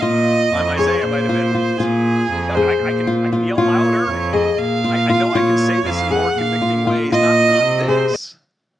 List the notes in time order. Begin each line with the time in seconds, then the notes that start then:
0.01 A#2 F4 D#5
0.53 F2
0.78 G#4 C#5
1.02 A#2 C5
1.29 F4
1.55 F4
1.78 A#2 F4 G#4
2.31 F2
2.55 G#4 C5
2.82 A#2
3.07 F4
3.33 F4
3.57 A#2 F4 C#5
4.09 F2
4.33 G#4 D#5
4.59 A#2 F5
4.84 F4
5.10 F4
5.35 A#2 F4 C#5
5.85 F2 F5
6.11 G#4 F#5
6.36 A#2 F5
6.62 F4
6.87 F4
7.12 A#2 F4 D#5
7.63 C3
7.88 G#4 C5